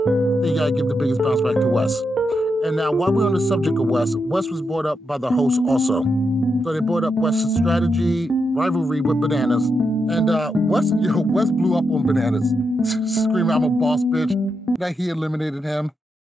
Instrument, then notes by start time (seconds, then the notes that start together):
tine electric piano
0.06 A2 G3 C4 B4
1.20 A4
1.56 A2 G3 C4 C5
2.17 A#4
2.32 A4
2.92 F4
3.07 A2 G3 C4 G4
3.67 E4
5.30 B3
5.68 C4
6.05 A2 G3 C4
6.43 B3
6.80 A3
7.17 A3
7.56 F#2 E3 A#3
8.30 C4
9.05 B2 A3 D4
9.42 B3
9.80 A3
10.17 A3
10.55 E3 G#3 D4
10.92 A3
11.29 B3
12.05 A2 G3 C4
12.42 B3
12.79 A3
13.17 A3
13.55 B3
14.30 G3
14.68 B3